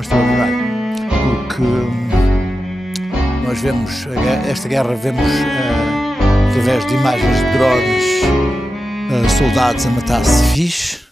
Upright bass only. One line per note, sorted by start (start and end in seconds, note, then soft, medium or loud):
0.10 0.31 B1 medium
1.11 1.32 C#2 medium
1.61 1.83 G#1 medium
2.12 2.34 F#1 medium
3.14 3.36 C#2 medium
3.65 3.86 F#1 medium
4.16 4.38 D2 medium
5.18 5.40 D2 medium
5.69 5.91 D2 medium
6.19 6.41 G1 medium
7.21 7.43 F#1 medium
7.71 7.93 C#2 medium
8.22 8.44 C#2 medium
9.23 9.45 F#1 medium
9.74 9.96 C#2 medium
10.06 10.11 G#1 medium
10.12 10.18 A1 medium
10.19 10.24 A#1 medium
10.25 10.44 B1 medium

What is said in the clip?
extraordinária. Porque hum, nós vemos, esta guerra vemos uh, através de imagens de drones uh, soldados a matar civis,